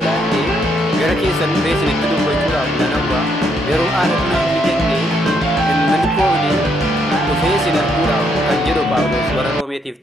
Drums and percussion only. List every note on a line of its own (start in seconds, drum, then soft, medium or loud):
0.01 crash medium
0.16 crash medium
0.31 snare loud
0.31 crash medium
0.47 kick loud
0.47 crash medium
0.62 kick loud
0.62 crash medium
0.78 crash medium
0.93 snare loud
0.93 crash medium
1.08 kick loud
1.08 crash medium
1.24 kick loud
1.24 crash medium
1.39 crash medium
1.55 snare loud
1.55 crash loud
1.71 kick loud
1.71 crash medium
1.86 kick loud
1.86 crash medium
2.01 crash medium
2.17 snare loud
2.17 crash medium
2.33 kick medium
2.33 crash medium
2.48 kick loud
2.48 crash medium
2.64 crash medium
2.79 snare loud
2.79 crash medium
2.95 kick loud
2.95 crash medium
3.10 kick medium
3.10 crash medium
3.26 crash medium
3.42 snare loud
3.42 crash medium
3.57 kick medium
3.57 crash medium
3.72 kick loud
3.72 crash medium
3.88 crash medium
4.03 snare loud
4.03 crash loud
4.18 kick loud
4.18 crash medium
4.34 kick loud
4.34 crash medium
4.49 crash medium
4.64 snare loud
4.64 crash loud
4.80 kick loud
4.80 crash medium
4.95 crash loud
5.11 crash medium
5.26 snare loud
5.26 crash medium
5.41 kick medium
5.41 crash medium
5.57 kick loud
5.57 crash medium
5.73 crash medium
5.88 snare loud
5.88 crash medium
6.03 kick loud
6.03 crash medium
6.19 kick loud
6.19 crash medium
6.35 crash medium
6.50 snare loud
6.50 crash medium
6.65 kick loud
6.65 crash medium
6.81 kick loud
6.81 crash loud
6.97 crash medium
7.11 snare loud
7.11 crash medium
7.27 kick medium
7.27 crash medium
7.43 kick loud
7.43 crash medium
7.58 crash medium
7.73 snare loud
7.73 crash medium
7.88 kick loud
7.88 crash medium
8.04 kick loud
8.04 crash medium
8.20 crash medium
8.35 snare medium
8.50 snare loud
8.65 kick loud
8.65 crash medium
8.97 snare loud
8.97 crash medium
9.13 kick medium
9.28 kick medium
9.28 crash medium